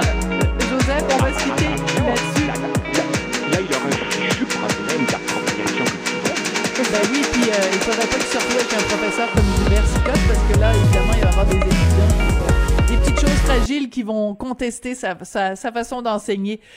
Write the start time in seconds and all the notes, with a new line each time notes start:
Already playing: riser
0.00 F#3 C#4 E4 G#4 A#4, kick, clap, closed hi-hat
0.04 A#4
0.21 F#3 C#4 E4 G#4 A#4, closed hi-hat
0.32 A#4
0.41 kick, closed hi-hat
0.51 F#3 C#4 E4 G#4 C#5
0.61 A#4, clap, closed hi-hat
0.80 F#4, kick, clap, closed hi-hat
0.90 F#3 C#4 E4 G#4 A#4
0.97 F#3 C#4 E4 G#4 D#5, closed hi-hat
1.10 clap
1.19 F#3 C#4 E4 G#4 D#5, kick, closed hi-hat
1.29 A#4
1.38 clap, closed hi-hat
1.49 F#3 C#4 E4 G#4 C#5
1.56 C#3 E3 C#4 D#4 G#4 B4 C#5, kick, clap, closed hi-hat
1.77 E3 C#4 D#4 G#4 B4, closed hi-hat
1.87 B4, clap
1.97 kick, closed hi-hat
2.07 E3 C#4 D#4 G#4 C#5
2.16 B4, clap, closed hi-hat
2.36 G#4, kick, clap, closed hi-hat
2.46 E3 C#4 D#4 G#4 B4
2.55 closed hi-hat
2.75 E3 C#4 D#4 G#4 D#5, kick, closed hi-hat
2.85 E4
2.93 C#3 C#4 D#4 E4 B4, clap, closed hi-hat
3.04 E3 C#4 D#4 G#4 C#5
3.12 F#3 G#3 B3 D#4 F#4 G#4 A#4 B4, kick, clap, closed hi-hat
3.33 F#3 B3 D#4 G#4 A#4, clap, closed hi-hat
3.43 A#4
3.53 kick, clap, closed hi-hat
3.63 F#3 B3 D#4 G#4 B4
3.72 A#4, clap, open hi-hat
3.90 F#3 G#3 B3 D#4 F#4 G#4 A#4, kick, clap, closed hi-hat
3.94 B4
4.11 F#3 B3 D#4 G#4 A#4, clap, closed hi-hat
4.21 A#4
4.31 kick, clap, closed hi-hat
4.41 F#3 B3 D#4 G#4 B4
4.50 A#4, clap, closed hi-hat
4.68 F#3 G#3 B3 D#4 F#4 G#4 A#4, kick, clap, closed hi-hat
4.72 B4
4.89 F#3 B3 D#4 G#4 A#4, clap, closed hi-hat
4.99 A#4
5.09 kick, clap, closed hi-hat
5.19 F#3 B3 D#4 G#4 B4
5.28 A#4, clap, open hi-hat
5.45 F#3 G#3 D#4 F#4 G#4 A#4, kick, clap, closed hi-hat
5.49 B4
5.67 F#3 B3 D#4 G#4 A#4, clap, closed hi-hat
5.77 A#4
5.86 kick, clap, closed hi-hat
5.97 F#3 B3 D#4 G#4 B4
6.06 A#4, clap, closed hi-hat
6.23 F#3 G#3 D#4 F#4 G#4 A#4, kick, clap, closed hi-hat
6.36 clap
6.45 F#3 A#3 D#4 G#4 A#4, clap, closed hi-hat
6.55 A#4, clap
6.62 G#3 D#4 F#4 G#4 A#4, kick, clap, closed hi-hat
6.74 clap
6.84 F#3 A#3 D#4 G#4 A#4, clap, open hi-hat
6.94 A#4, clap
7.01 F#3 G#3 A#3 D#4 F#4 A#4, kick, clap, closed hi-hat
7.13 clap
7.23 F#3 A#3 D#4 G#4 A#4, clap, closed hi-hat
7.33 A#4, clap
7.40 G#3 A#3 D#4 F#4 G#4 A#4, kick, clap, closed hi-hat
7.52 clap
7.62 F#3 A#3 D#4 G#4 A#4, clap, closed hi-hat
7.72 A#4, clap
7.79 G#3 D#4 F#4 A#4, kick, clap, closed hi-hat, noise sweep
7.83 B4
7.91 clap
7.99 F#3 G#3 B3 D#4 F#4 G#4 A#4 B4, clap, closed hi-hat
8.11 clap
8.18 F#3 G#3 B3 D#4 F#4 G#4 A#4 B4, kick, clap, closed hi-hat
8.30 clap
8.38 F#3 G#3 B3 D#4 F#4 G#4 A#4, clap, open hi-hat
8.42 B4
8.50 clap
8.57 F#3 G#3 B3 D#4 F#4 G#4 A#4, kick, clap, closed hi-hat
8.61 B4
8.69 clap
8.77 F#3 G#3 B3 D#4 F#4 G#4 A#4 B4, clap, closed hi-hat
8.89 clap
8.98 A#4, high tom
9.08 high tom
9.18 A#4, mid tom
9.28 mid tom
9.35 G#1 F#3 G#3 B3 D#4 F#4 G#4 A#4 A#5, kick, closed hi-hat, crash, downlifter
9.47 G#4
9.57 G#1 F#3 B3 D#4 G#4 A#4, closed hi-hat
9.67 A#4, kick
9.76 D#5, closed hi-hat
9.86 G#1 F#3 B3 D#4 G#4 B4
9.96 A#4, kick, closed hi-hat
10.06 G#4, cross-stick
10.15 F#4, snare, closed hi-hat
10.25 G#1 F#3 B3 D#4 G#4 A#4
10.33 G#3 B3 D#4 F#4 A#4 A#5, closed hi-hat
10.45 B4
10.54 G#2 F#3 B3 D#4 G#4 C#5 D#5, kick, closed hi-hat
10.64 B4
10.73 A#4, open hi-hat
10.84 G#2 F#3 B3 D#4 G#4 B4
10.91 E1 E3 B3 D#4 F#4 G#4 B4, closed hi-hat
11.03 B4
11.12 E1 E3 B3 D#4 G#4 B4 D#5, closed hi-hat
11.23 G#4, kick
11.32 G#5, closed hi-hat
11.42 E1 E3 B3 D#4 G#4 C#5 E5
11.51 G#4 D#5, kick, closed hi-hat
11.62 B4, cross-stick
11.71 E4 G#4, snare, closed hi-hat
11.81 E2 E3 B3 D#4 G#4 B4
11.89 E3 B3 D#4 F#4 G#4 D#5, closed hi-hat
12.01 E5
12.10 F#1 F#3 C#4 E4 G#4 D#5 G#5, closed hi-hat
12.19 E3 B3 D#4 F#4 G#4 A#4 E5
12.28 F#3 C#4 E4 G#4 A#4, kick, open hi-hat
12.39 F#1 F#3 C#4 E4 G#4 C#5
12.47 F#1 F#3 C#4 E4 F#4 G#4 A#4, kick, closed hi-hat
12.51 A#4
12.59 G#4
12.68 F#1 F#3 C#4 E4 G#4 A#4, closed hi-hat
12.78 A#4 C#5, kick
12.88 E5, closed hi-hat
12.98 F#1 F#3 C#4 E4 G#4 C#5
13.07 A#4, kick, closed hi-hat
13.17 G#4, cross-stick
13.27 F#4, snare, closed hi-hat
13.37 F#1 F#3 C#4 E4 G#4 A#4
13.44 F#3 C#4 E4 G#4 A#4 D#6, closed hi-hat
13.56 C#5